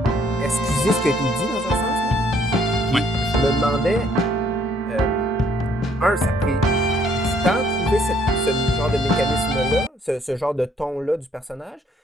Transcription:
<<
  \new Staff \with { instrumentName = "Violin" } { \time 4/4 \key f \mixolydian \tempo 4 = 73 c''2 a''8. g''16 f''8 f''8~ | f''4 r2. | g''8 f''8 g''8 a''8 f''8. f''8. g''8 | }
  \new Staff \with { instrumentName = "Grand piano" } { \time 4/4 \key f \mixolydian << { bes,4. r2 r8 | bes,4. r4. r16 <a' c''>16 d''16 <a' c''>16~ | <a' c''>16 r2. r8. | } \\ { <a f' g'>4 <a f' a'>4 <a f' a'>4 <a f' g'>4 | <a f' a'>4 <a f' g'>4 <a f' g'>4 r4 | <a f' g'>4 <a f' g'>4 <a f' g'>4 <a f' a'>4 | } >> }
  \new Staff \with { instrumentName = "Fretless electric bass" } { \clef bass \time 4/4 \key f \mixolydian bes,,2~ bes,,8 bes,,8 a,,8 a,,8 | bes,,2~ bes,,8 bes,,8 c,8 g,,8 | f,,4. c,4 a,,4. | }
  \new DrumStaff \with { instrumentName = "Drums" } \drummode { \time 4/4 <bd tomfh>8. tomfh16 sn4 <bd tomfh>8 bd16 tomfh16 sn16 tomfh8 tomfh16 | <bd tomfh>8. tomfh16 sn4 <bd tomfh>8 bd16 tomfh16 sn8 toml16 tomfh16 | <cymc bd tomfh>8. tomfh16 sn8 tomfh8 <bd tomfh>8 bd16 tomfh16 sn16 tomfh8 tomfh16 | }
>>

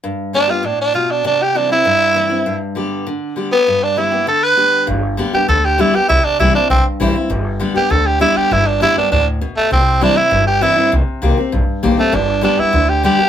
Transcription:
<<
  \new Staff \with { instrumentName = "Tenor saxophone" } { \time 4/4 \key g \major \tempo 4 = 198 r4 d'8 f'8 d'8 d'8 f'8 d'8 | d'8 g'8 d'8 e'2~ e'8~ | e'8 r2. b8~ | b8 d'8 e'4 a'8 b'4. |
r4. g'8 a'8 g'8 e'8 g'8 | e'8 d'8 e'8 d'8 c'8 r4. | r4. g'8 a'8 g'8 e'8 g'8 | e'8 d'8 e'8 d'8 d'8 r4 a8 |
c'4 d'8 e'4 g'8 e'4 | r2. r8 a8 | d'4 d'8 e'4 g'8 g'4 | }
  \new Staff \with { instrumentName = "Steel-string acoustic guitar" } { \time 4/4 \key g \major << { r4 <d g b g'>8 <b g'>8 r2 | r4 <e g c' e'>8 <c' e'>8 r4 <e g c' e'>8 <c' e'>8 | r4 <d g b g'>4 r4 <d g b g'>8 <b g'>8 | r4 <d g b g'>8 <b g'>8 r4 <d g b g'>4 |
r4 <d g b g'>8 <b g'>8 r4 <d g b g'>8 <b g'>8 | r4 <e g c' e'>8 <c' e'>8 r4 <e g c' e'>8 <c' e'>8 | r4 <d g b g'>8 <b g'>8 r4 <d g b g'>4 | r4 <d g b g'>8 <b g'>8 r2 |
r4 <e g c' e'>8 <c' e'>8 r4 <e g c' e'>8 <c' e'>8 | r4 <ees bes c' g'>8 <c' g'>8 r4 <ees bes c' g'>8 <c' g'>8 | r4 <d g b g'>8 <b g'>8 r4 <d g b g'>8 <b g'>8 | } \\ { g,2 a,4 b,4 | c2 g,2 | g,2 d2 | g,2 d2 |
g,2 d2 | c2 g,2 | g,2 d2 | g,2 a,4 b,4 |
c2 g,2 | c2 g,2 | g,2 d2 | } >> }
  \new Staff \with { instrumentName = "Upright bass" } { \clef bass \time 4/4 \key g \major r1 | r1 | r1 | r1 |
g,,4. r8 d,4. r8 | c,8 r8 c,8 r8 b,,8 r8 a,,8 r8 | g,,4. r8 d,4. r8 | g,,4. r8 d,4. r8 |
c,4. r8 g,,4. r8 | c,8 r8 c,8 r8 bes,,8 r8 a,,8 r8 | g,,4. r8 d,4. r8 | }
>>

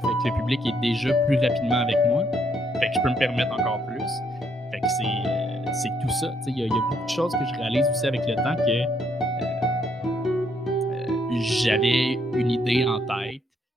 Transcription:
<<
  \new Staff \with { instrumentName = "Nylon-string guitar" } { \time 4/4 \key b \minor \tempo 4 = 144 b''8 e''8 r8 fis''4 d''4 e''8 | fis''8 d''8 r8 e''8 fis''8 e''8 fis''8 e''8 | e''8 fis''8 r8 g''4 e''4 fis''8 | g''8 e''8 r8 fis''4 g''4. |
b''8 e''8 r8 fis''4 d''4 e''8 | fis''8 d''8 r8 e''8 fis''8 e''8 fis''8 e''8 | e'8 fis'8 r8 g'4 e'4 fis'8 | g'8 e'8 r8 fis'4 g'4. | }
  \new Staff \with { instrumentName = "Harp" } { \time 4/4 \key b \minor <b, fis d' fis'>2. <b, fis d' fis'>4 | <b, fis cis' fis'>2. <b, fis cis' fis'>4 | <b, g e' g'>1 | <b, g d' g'>1 |
<b, fis d' fis'>2. <b, fis d' fis'>4 | <b, fis cis' fis'>2. <b, fis cis' fis'>4 | <b, g e' g'>1 | <b, g d' b'>1 | }
>>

